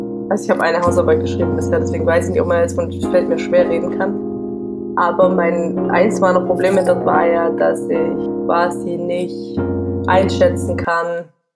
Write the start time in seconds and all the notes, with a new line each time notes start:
Already playing: G#3 C#4 D#4 E4 F4 A#4
0.87 F#2 G#3 C4 C#4 F4 A#4
1.40 F#2 G#3 C4 C#4 F4 A#4
3.03 G#3 C4 D#4 F4 G#4
3.58 G#3 C4 D#4 F4 G4
3.66 G#4
5.22 F#3 C#4 D#4 F4 A#4
5.77 F#3 C#4 D#4 F4 G4
5.85 G#4
6.46 G#4 F5
6.73 C5 G#5
6.86 A#4 F#5
7.01 F#4 D#5
7.13 G#3 C#4 D#4 F4 A#4
7.94 G#3 C#4 D#4 F4 A#4
9.57 F#2 G#3 C4 C#4 F4 A#4
10.12 F#2 G#3 C4 C#4 F4 A#4